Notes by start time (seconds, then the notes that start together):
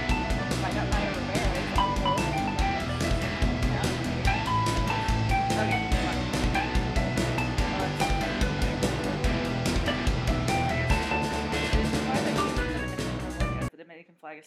Already playing: B2 F#3 B3 D4 F#4
0.09 B1 B2 F#3 A5, kick, ride
0.24 E5
0.30 F#2 B2 F#3, kick, ride
0.39 D5
0.51 B1 B2 F#3, snare, ride
0.71 B1 B2 F#3, ride
0.92 G1 G2 D3 G3 B3 D4 G4, kick, ride
1.14 G1 G2 D3, ride
1.34 G1 G2 D3, snare, ride
1.45 kick, snare
1.54 G1 G2 D3 G3 B3 D4 G4, ride
1.76 G1 G2 D3 B5, kick, ride
1.96 G1 G2 D3, kick, ride
2.06 B5
2.17 B1 G2 D3 A5, snare, ride
2.33 G5
2.37 G1 G2 D3, ride
2.47 A5
2.59 E1 E2 B2 E3 G3 B3 E4 G5, kick, ride
2.75 E5
2.80 E1 E2 B2, ride
2.89 D5
3.00 E1 E2 B2 E5, snare, ride
3.11 kick, snare
3.20 E1 E2 B2 E3 G3 B3 E4, ride
3.42 E1 E2 B2, kick, ride
3.62 B1 E2 B2, kick, ride
3.83 E1 E2 B2, snare, ride
4.04 E1 E2 B2, ride
4.25 A1 A2 E3 A3 C#4 E4 A5, kick, ride
4.46 A1 A2 E3 B5, ride
4.66 A1 A2 E3, snare, ride
4.77 kick
4.86 A1 A2 E3 A3 C#4 E4, ride
4.90 A5
5.08 A1 A2 E3, kick, ride
5.29 A1 A2 E3 G5, kick, ride
5.50 D2 A2 E3, snare, ride
5.71 A1 A2 E3 F#5, ride
5.91 B1 B2 F#3 B3 D4 F#4 B4 C#5, kick, crash
6.12 B1 B2 F#3 D4 B4 C#5, ride
6.32 B1 B2 F#3 D4 B4 D5, snare, ride
6.44 kick
6.53 B1 B2 F#3 B3 D4 F#4 B4 C#5 A5, ride
6.75 B1 B2 F#3 D4 B4 C#5, kick, ride
6.95 F#2 B2 F#3 D4 B4 C#5 E5, kick, ride
7.16 B1 B2 F#3 D4 B4 C#5, snare, ride
7.37 B1 B2 F#3 D4 B4 C#5 A5, ride
7.57 G1 G2 D3 G3 B3 D4 G4 B4 D5, kick, ride
7.78 G1 G2 D3 G4 B4 D5, ride
7.99 G1 G2 D3 G4 B4 D5 G5, snare, ride
8.10 kick, snare
8.19 G1 G2 D3 G3 B3 D4 G4 B4 D5 E5, ride
8.41 G1 G2 D3 G4 B4 C#5, kick, ride
8.62 G1 G2 D3 G4 B4 D5, kick, ride
8.82 B1 G2 D3 G4 B4 D5, snare, ride
9.03 G1 G2 D3 G4 B4 C#5, ride
9.24 E1 E2 B2 E3 G3 B3 G4 B4 E5, kick, ride
9.44 E1 E2 B2 G4 B4 E5, ride
9.65 E1 E2 B2 B4 E5, snare, ride
9.76 kick, snare
9.85 E1 E2 B2 E3 G3 B3 G4 D5 E5, ride
10.07 E1 E2 B2 G4 B4 E5, kick, ride
10.27 B1 E2 B2 G4 B4 E5, kick, ride
10.48 E1 E2 B2 G4 B4 E5 G5, snare, ride
10.69 E1 E2 B2 G4 B4 E5, ride
10.89 D2 D3 A3 D4 F#4 A4 D5 A5, kick, snare
11.01 snare
11.10 D2 D3 A3 F#4 A4 D5 A5
11.22 snare
11.31 D2 D3 A3 F#4 A4 D5, snare
11.52 D2 D3 A3 D4 F#4 A4 D5, snare
11.63 snare
11.73 D2 D3 A3 F#4 A4 D5, kick
11.83 snare
11.93 D2 D3 A3 F#4 A4 D5, snare
12.14 G2 D3 A3 F#4 A4 D5, snare
12.25 snare
12.36 D2 D3 A3 F#4 G4 A4 D5, snare
12.47 snare
12.56 B1 B2 F#3 B3 B4, kick, closed hi-hat
12.67 snare
12.77 B2 F#3 C#5, closed hi-hat
12.88 closed hi-hat
12.98 B1 B2 F#3, snare, closed hi-hat
13.19 B1 B2 F#3, closed hi-hat
13.30 closed hi-hat
13.40 B1 B2 F#3 D5, kick, closed hi-hat
13.61 B1 B2 F#3 C#5, closed hi-hat